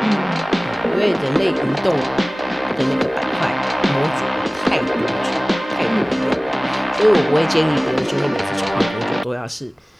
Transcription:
0.00 0.51 G1 loud
0.00 1.32 G3 medium
0.00 1.32 C4 medium
0.00 1.32 A#4 loud
0.00 snare soft
0.11 closed hi-hat medium
0.32 closed hi-hat medium
0.36 closed hi-hat medium
0.39 closed hi-hat medium
0.53 0.83 A#1 loud
0.53 snare loud
0.53 closed hi-hat medium
0.74 closed hi-hat medium
0.85 1.13 A#1 loud
1.15 1.34 G1 loud
1.15 kick medium
1.15 closed hi-hat soft
1.26 closed hi-hat soft
1.36 1.75 C2 loud
1.36 9.23 D4 medium
1.36 7.94 D#4 medium
1.36 7.94 C5 loud
1.36 kick loud
1.36 closed hi-hat medium
1.56 closed hi-hat medium
1.77 1.96 C2 loud
1.77 closed hi-hat medium
1.98 2.17 C2 loud
1.98 closed hi-hat soft
2.01 closed hi-hat medium
2.05 closed hi-hat medium
2.18 snare loud
2.18 closed hi-hat medium
2.39 2.79 C2 medium
2.39 closed hi-hat medium
2.50 snare soft
2.71 kick medium
2.80 3.20 C2 loud
2.80 open hi-hat medium
2.91 closed hi-hat soft
3.01 kick loud
3.01 closed hi-hat medium
3.22 3.82 C2 loud
3.22 closed hi-hat medium
3.33 snare soft
3.42 closed hi-hat medium
3.63 closed hi-hat soft
3.67 closed hi-hat medium
3.70 closed hi-hat medium
3.84 4.44 C2 medium
3.84 snare loud
3.84 closed hi-hat medium
4.05 closed hi-hat medium
4.46 4.65 G1 loud
4.46 kick medium
4.46 open hi-hat medium
4.57 closed hi-hat soft
4.67 5.06 C2 loud
4.67 kick loud
4.67 closed hi-hat medium
4.87 closed hi-hat medium
5.08 5.27 C2 loud
5.08 closed hi-hat medium
5.29 5.48 C2 medium
5.29 closed hi-hat soft
5.32 closed hi-hat medium
5.36 closed hi-hat medium
5.49 snare loud
5.49 closed hi-hat medium
5.70 6.10 C2 loud
5.70 closed hi-hat medium
5.81 snare soft
6.02 kick medium
6.11 6.51 C2 loud
6.11 open hi-hat loud
6.22 closed hi-hat soft
6.32 kick loud
6.32 closed hi-hat medium
6.53 7.13 C2 loud
6.53 closed hi-hat medium
6.64 snare soft
6.73 closed hi-hat medium
6.94 closed hi-hat soft
6.98 closed hi-hat medium
7.01 closed hi-hat medium
7.15 7.34 C2 loud
7.15 snare loud
7.15 closed hi-hat medium
7.36 7.55 C2 medium
7.36 closed hi-hat medium
7.56 7.75 D#2 medium
7.77 7.96 C2 loud
7.77 open hi-hat medium
7.88 closed hi-hat soft
7.98 8.37 G1 loud
7.98 9.23 G3 medium
7.98 9.23 A#4 loud
7.98 kick loud
7.98 closed hi-hat medium
7.98 crash medium
8.18 closed hi-hat medium
8.39 8.58 G2 medium
8.39 closed hi-hat medium
8.60 8.79 G2 medium
8.60 closed hi-hat medium
8.63 closed hi-hat medium
8.67 closed hi-hat medium
8.80 snare loud
8.80 closed hi-hat medium
9.01 9.23 G1 loud
9.01 closed hi-hat medium
9.12 snare soft

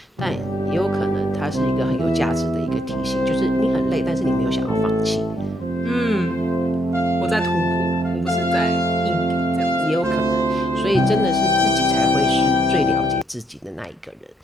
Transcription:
0.18 1.50 G1 medium
0.18 1.50 G2 medium
0.18 1.50 C3 medium
0.18 1.50 G3 medium
0.18 1.50 G4 medium
1.52 1.96 C2 medium
1.52 1.95 C3 medium
1.52 1.95 C4 medium
1.52 1.96 C5 medium
1.97 2.62 E2 medium
1.97 2.62 E3 medium
1.97 2.63 E4 medium
1.97 2.63 E5 medium
2.65 2.77 C2 medium
2.65 2.75 C3 medium
2.65 2.88 C4 medium
2.65 2.87 C5 medium
2.88 4.19 C2 medium
2.88 4.18 C3 medium
2.88 4.19 C4 medium
2.88 4.19 C5 loud
4.22 4.65 C2 medium
4.22 4.64 C3 medium
4.22 4.64 C4 medium
4.22 4.64 C5 medium
4.66 5.33 A1 medium
4.66 5.36 A2 medium
4.66 5.33 A3 medium
4.66 5.33 A4 medium
5.34 5.59 G1 medium
5.34 5.57 G2 medium
5.34 5.47 G3 medium
5.34 5.60 G4 medium
5.58 9.85 F2 medium
5.58 7.32 C3 medium
5.58 7.33 A3 medium
5.58 7.33 C4 medium
5.58 7.33 F4 medium
5.58 6.76 C5 loud
6.93 7.34 F5 medium
7.35 8.21 C3 medium
7.35 8.21 A3 medium
7.35 8.20 C4 medium
7.35 8.20 F4 medium
7.35 7.99 A5 medium
8.04 8.13 F5 medium
8.25 9.98 C3 medium
8.25 9.98 A3 medium
8.25 9.98 C4 medium
8.25 9.98 F4 medium
8.25 9.54 F5 loud
9.57 9.99 F5 loud
10.01 10.96 D2 medium
10.01 10.90 C3 medium
10.01 10.90 A3 medium
10.01 10.89 C4 medium
10.01 10.89 F4 medium
10.01 10.90 C5 loud
10.93 13.22 C2 medium
10.93 12.22 C3 medium
10.93 13.22 E3 medium
10.93 13.22 G3 medium
10.93 13.22 C4 medium
10.93 13.22 E4 medium
10.93 13.22 G5 loud

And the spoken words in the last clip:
但也有可能它是一个很有价值的一个提醒，就是你很累，但是你没有想要放弃，嗯，我在突破，我不是在硬顶这样子。也有可能，所以真的是自己才会是最了解自己的那一个人，